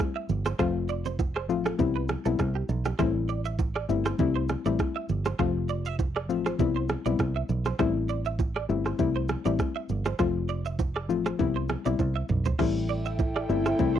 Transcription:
0.00 cross-stick, high bongo
0.16 E5
0.29 G1, low conga, shaker
0.45 C5, cross-stick, high bongo, low bongo, shaker
0.59 F1 F3 A3 C4 F4 C5, kick, cross-stick, low conga, shaker
0.89 D5, shaker
1.05 C5, low bongo, shaker
1.19 kick, high bongo, shaker
1.36 C5, cross-stick
1.49 A1 F3 A3 C4 F4, shaker
1.66 A4, cross-stick, high bongo, shaker
1.79 C2 G3 B3 C4 E4, kick, low conga, shaker
1.96 B4
2.08 cross-stick, low bongo, shaker
2.25 B1 G3 B3 C4 E4 A4, shaker
2.39 C2, kick, cross-stick, high bongo, shaker
2.55 G4
2.69 B1, low bongo, low conga, shaker
2.85 G4, cross-stick, high bongo, low bongo, shaker
2.99 A1 G3 A3 C4 E4 C5, kick, cross-stick, low conga, shaker
3.29 D5, shaker
3.45 E5, shaker
3.59 kick, high bongo, shaker
3.76 D5, cross-stick
3.89 G1 G3 A3 C4 E4, shaker
4.06 C5, cross-stick, high bongo, shaker
4.19 C2 G3 A3 C4 E4, kick, low conga, shaker
4.36 C5
4.49 cross-stick, low bongo, shaker
4.65 A1 G3 A3 C4 E4 D5, shaker
4.79 kick, cross-stick, high bongo, shaker
4.96 E5
5.09 G1, low conga, shaker
5.25 C5, cross-stick, high bongo, low bongo, shaker
5.39 F1 F3 A3 C4 F4 C5, kick, cross-stick, low conga, shaker
5.69 D5, shaker
5.85 E5, shaker
5.99 kick, high bongo, shaker
6.16 D5, cross-stick
6.29 A1 F3 A3 C4 F4, shaker
6.46 C5, cross-stick, high bongo, shaker
6.59 C2 G3 B3 C4 E4, kick, low conga, shaker
6.76 C5
6.89 cross-stick, low bongo, shaker
7.06 B1 G3 B3 C4 E4 D5, shaker
7.19 C2, kick, cross-stick, high bongo, shaker
7.36 E5
7.49 B1, low conga, shaker
7.66 C5, cross-stick, high bongo, low bongo, shaker
7.79 A1 G3 A3 C4 E4 C5, kick, cross-stick, low conga, shaker
8.09 D5, shaker
8.25 E5, shaker
8.39 kick, high bongo, shaker
8.56 D5, cross-stick
8.69 G1 G3 A3 C4 E4, shaker
8.86 C5, cross-stick, high bongo, shaker
8.99 C2 G3 A3 C4 E4, kick, low conga, shaker
9.16 C5
9.29 cross-stick, low bongo, shaker
9.45 A1 G3 A3 C4 E4 D5, shaker
9.59 kick, cross-stick, high bongo, shaker
9.76 E5
9.89 G1, low conga, shaker
10.05 C5, cross-stick, high bongo, low bongo, shaker
10.19 F1 F3 A3 C4 F4 C5, kick, cross-stick, low conga, shaker
10.49 D5, shaker
10.65 E5, shaker
10.79 kick, high bongo, shaker
10.96 D5, cross-stick
11.09 A1 F3 A3 C4 F4, shaker
11.26 C5, cross-stick, high bongo, shaker
11.39 C2 G3 B3 C4 E4, kick, low conga, shaker
11.56 C5
11.69 cross-stick, low bongo, shaker
11.85 B1 G3 B3 C4 E4 D5, shaker
11.99 C2, kick, high tom, high bongo, shaker
12.16 E5
12.29 B1, mid tom, low conga, shaker
12.45 C5, floor tom, high bongo, low bongo, shaker
12.59 A1 G3 A3 C4 E4 A4 C5 E5 G5, kick, cross-stick, crash, low conga, shaker
12.89 D5, shaker
13.05 E5, shaker
13.19 kick, high bongo, shaker
13.36 D5, cross-stick
13.49 G1 G3 A3 C4 E4, shaker
13.66 C5, cross-stick, high bongo, shaker
13.79 C2 G3 A3 C4 E4, kick, low conga, shaker
13.96 C5

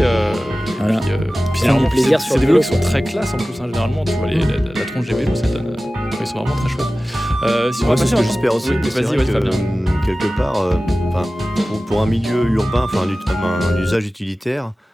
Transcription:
Already playing: F3 G#5
0.00 F1 G#3 D#4 F4 G4 G#4 D#5
0.16 muted clean electric guitar stroke
0.33 C6, muted clean electric guitar stroke, closed hi-hat, muted conga
0.50 G#1 G#3 D#4 G4
0.66 muted clean electric guitar stroke, cross-stick, closed hi-hat, high conga
0.85 muted fingered electric bass stroke
1.01 G1 G#3 D#4 G4, closed hi-hat, muted conga
1.18 muted clean electric guitar stroke, low conga
1.29 D6
1.35 F1 G#3 D#4 G4 C6, closed hi-hat
1.52 muted clean electric guitar stroke
1.69 G#1 G#3 D#4 G4 A#5, closed hi-hat
1.86 muted clean electric guitar stroke, kick
2.03 G#5, muted clean electric guitar stroke, cross-stick, closed hi-hat, high conga
2.20 muted clean electric guitar stroke
2.36 G#3 D#4 G#4 F5, kick, closed hi-hat
2.54 G#3 D#4 G4, high conga
2.68 F1 F3 G#3 F4 G4, closed hi-hat, muted conga
2.72 D#4 G4 G#4 D5
2.89 muted clean electric guitar stroke
3.05 muted clean electric guitar stroke, closed hi-hat, muted conga
3.22 G#1 G#3 D#4 G#4, closed hi-hat
3.39 muted clean electric guitar stroke, cross-stick, closed hi-hat, high conga
3.57 muted fingered electric bass stroke
3.73 G1 G#3 D#4 G4, closed hi-hat, muted conga
3.90 muted clean electric guitar stroke, cross-stick
4.05 F1 F3 G#3 D#4 F4 G4 G#4 D#5, closed hi-hat
4.24 muted clean electric guitar stroke
4.41 G#1 G#3 D#4 G4, kick, closed hi-hat
4.58 muted clean electric guitar stroke, kick
4.75 G#3 D#4 G4, cross-stick, closed hi-hat, high conga
5.06 A#3 F4 G#4 A#4, muted clean electric guitar stroke, open hi-hat
5.10 A#1 C5 D5
5.26 G#3 D4 G4, kick, high conga
5.44 G#3 D4 G4, kick, closed hi-hat, muted conga
5.61 muted clean electric guitar stroke
5.77 G#5, muted clean electric guitar stroke, closed hi-hat, muted conga
5.94 G#1 G#3 D4 G4
6.05 G5
6.11 G#5, muted clean electric guitar stroke, cross-stick, closed hi-hat, high conga
6.29 muted fingered electric bass stroke
6.45 C2 G#3 D4 G4 C6, open hi-hat, muted conga
6.62 muted clean electric guitar stroke, cross-stick, low conga
6.79 A#1 G#3 D4 G4 D6, closed hi-hat
6.97 muted clean electric guitar stroke
7.13 G#1 G#3 D4 G4 D6, closed hi-hat
7.31 muted clean electric guitar stroke, kick
7.47 muted clean electric guitar stroke, cross-stick, closed hi-hat, high conga
7.64 muted clean electric guitar stroke
7.78 G#3 A#3 F4 G4 G#4 C6, kick, closed hi-hat
7.82 D4 G#4 C5 F5, muted fingered electric bass stroke
7.98 C2 G#3 D4 G4, high conga
8.15 A#1 G#3 D4 G4 A#5, closed hi-hat, muted conga
8.33 muted clean electric guitar stroke
8.50 muted clean electric guitar stroke, closed hi-hat, muted conga
8.66 D2 G#3 D4 G#4
8.84 muted clean electric guitar stroke, cross-stick, closed hi-hat, high conga
9.01 muted fingered electric bass stroke
9.18 C2 G#3 D4 G4, kick, closed hi-hat, muted conga
9.35 muted clean electric guitar stroke
9.51 A#1 G#3 D4 G#4, closed hi-hat
9.69 muted clean electric guitar stroke
9.86 D2 G#3 D4 G4 A#5, kick, closed hi-hat
10.03 muted clean electric guitar stroke, kick
10.20 G#3 D4 G4, cross-stick, closed hi-hat, high conga
10.37 kick
10.54 G#5, muted clean electric guitar stroke, closed hi-hat
10.70 G#3 D4 G4, kick, high conga
10.85 F3 G#3 C4 F4, kick, closed hi-hat, muted conga
10.89 F1 D#4 G4 G#4 D#5
11.05 muted clean electric guitar stroke
11.22 C6, muted clean electric guitar stroke, closed hi-hat, muted conga
11.39 G#1 G#3 D#4 G4, closed hi-hat
11.56 muted clean electric guitar stroke, snare, closed hi-hat, high conga
11.74 muted fingered electric bass stroke, closed hi-hat
11.90 G1 G#3 D#4 G4, open hi-hat, muted conga
12.07 muted clean electric guitar stroke, low conga
12.24 G#3 D#4 G4 C6, muted fingered electric bass stroke, closed hi-hat
12.42 C2, muted clean electric guitar stroke
12.59 G#3 D#4 G4 D6, closed hi-hat
12.76 muted clean electric guitar stroke, kick
12.92 D#6, muted clean electric guitar stroke, snare, closed hi-hat, high conga
13.10 muted clean electric guitar stroke
13.26 G#3 D#4 G#4 F6, kick, closed hi-hat
13.43 G#3 D#4 G4, high conga
13.57 F3 C4 G4, muted conga
13.61 F1 G#3 D#4 G4 G#4 C5, closed hi-hat
13.78 muted clean electric guitar stroke

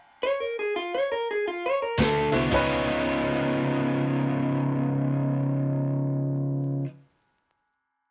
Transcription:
0.23 C#5
0.40 A#4
0.59 G#4
0.76 F4
0.94 C#5
1.12 A#4
1.31 G#4
1.48 F4
1.66 C#5
1.82 A#4
1.98 D2 D3 A3 A4, kick, snare, ride
2.32 C2 D3 B3 E4 F#4 C5, snare, ride
2.49 C#2 C#3 F3 D#4 F4, kick, crash
2.54 B3 D#4 B4 C#5

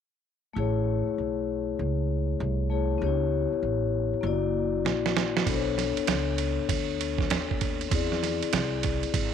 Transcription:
0.53 A1 A3 E4 G#4
0.59 C#5
1.08 muted upright bass stroke
1.18 B1
1.79 C#2
2.40 C2
2.70 A3 E4 G#4 C#5
2.98 C#2 B3 D4
3.02 G4 C#5
3.07 E4
3.52 muted upright bass stroke
3.62 A1
4.13 muted upright bass stroke
4.21 F#1 A#3 E4
4.25 F#4 D5
4.85 A#1, snare
5.06 snare
5.17 snare
5.37 snare
5.44 B1 B3 D4 A4, kick, ride
5.50 C5
5.56 C#5
5.78 snare, ride
5.97 muted upright bass stroke, ride
6.07 C#2, snare, hi-hat pedal, ride
6.38 ride
6.59 muted upright bass stroke
6.69 D2, kick, ride
7.01 ride
7.18 kick, snare
7.30 D#2, snare, hi-hat pedal, ride
7.51 kick
7.61 kick, ride
7.81 ride
7.89 E2 C4 E4 G#4, kick, ride
7.95 D5
8.12 snare
8.23 snare, ride
8.42 muted upright bass stroke, ride
8.53 C2, snare, hi-hat pedal, ride
8.83 kick, ride
9.03 muted upright bass stroke, ride
9.14 G#1, kick, ride

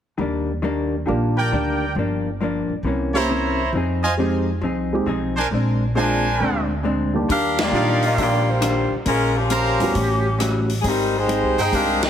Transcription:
0.18 D#2 D#3 G3 A#3 D4
0.62 D#3 G3 A#3 D4
1.06 A#1 D#3 G3 A#3 D4 F4 G4
1.37 A#4 D5 G5
1.52 D2 D#3 G3 A#3 D4
1.95 G1 G2 F3 A#3
1.99 D4
2.41 G2 F3 A#3 D4
2.69 muted upright bass stroke
2.83 C2 C3 E3 A#3
2.88 C#4
3.14 A#3 C#4 E4 G4 C5 C#5 A#5
3.29 C3 E3 A#3 C#4
3.73 F2 F3 C4 D#4
3.77 G#4
4.03 F4 C5 D#5 G#5
4.17 F3 G#3 C4 D#4 G4 G#4
4.61 C2 F3 C4 D#4 G#4
4.93 G#3 C4 D#4 G4
5.06 B1 F3 C4 D#4 G#4
5.37 D4 A#4 C5 G#5
5.51 A#1 A#2 G#3 C4 D4
5.95 A#2 G#3 C4 D4 F4 A#4 C5 G#5
6.40 D2 A#2 G#3 C4 D4
6.83 A#2 G#3 C4 D4
7.13 D#2 G3 A#3 D4 G4
7.29 D#2 D#3 G3 D4 F4 G4 A#4 F5, kick, open hi-hat
7.59 A#3 F4 G4 D5, snare, ride
7.72 A#2 D#3 G3 A#3 D4 D#4 F4 G4 D5 F5
8.02 A#3 F4 G4 D#5, open hi-hat
8.17 A#1 D#3 G3 D4 F4, kick, open hi-hat
8.22 A#3 F4 G4 D5
8.50 A#3 F4 G4 C5
8.61 D#3 G3 D4 F4, cross-stick, closed hi-hat
8.92 muted upright bass stroke
9.05 A#1 G#3 A#3 C#4 F4 G#4 A#4 C5, kick, open hi-hat
9.38 F3 C4 C#4 G4
9.50 A#3 C#4 G#4 A#4 C5 F5 A#5, closed hi-hat
9.79 E2 G3 B3 C#4 E4 F#4, open hi-hat
9.93 A1 A2 G3 C#4 F#4, kick, open hi-hat
10.39 A2 G3 C#4 F#4, cross-stick, closed hi-hat
10.70 open hi-hat
10.82 G#1 G#2 G3 C4 G#4, kick, open hi-hat
10.86 G3 C4 D#4 A#4
11.18 G#3 D#4 G4 C5
11.26 G#2 G3 C4 D#4, closed hi-hat
11.43 C2
11.58 G1 D#4 G#4 C5 G5, open hi-hat
11.71 C2 G#2 G3 C4 D4 D#4 G4 A#4, kick, open hi-hat
11.75 F5
12.03 C4 G4 G#4 D#5, snare, ride

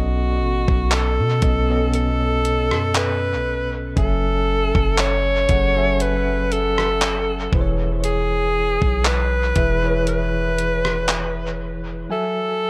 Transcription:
Already playing: B1 B2 B3 C#4 F#4 A4 D#5
0.41 A1
0.68 B1, kick
0.91 A4, clap, closed hi-hat
1.19 B2
1.42 B1 B2 B3 C#4 A4 D#5, kick, closed hi-hat
1.69 B2 B3 C#4 A4 D#5
1.94 A4, closed hi-hat
2.45 closed hi-hat
2.71 F#2, cross-stick
2.94 B4, clap, closed hi-hat
3.34 B1
3.96 F#1 F#3 C#4 A4 E5 G#5, kick, closed hi-hat
4.75 F#1, kick
4.98 C#5, clap, closed hi-hat
5.49 F#1 F#3 C#4 G#4 A4 F#5, kick, closed hi-hat
5.76 F#3 C#4 A4 E5 G#5
6.00 B4, closed hi-hat
6.52 A4, closed hi-hat
6.78 cross-stick
7.01 clap, closed hi-hat
7.52 E1 E3 E4 G#4 B4 C5, kick
7.61 C#5
8.04 G#4, closed hi-hat
8.82 B1, kick
9.05 B4, clap, closed hi-hat
9.55 E1 E3 E4 G#4 B4 E5, kick, closed hi-hat
9.83 E3 E4 G#4 B4 C#5
10.07 B4, closed hi-hat
10.58 closed hi-hat
10.85 cross-stick
11.08 clap, closed hi-hat
12.10 F#3 F#4 A4 E5 G#5

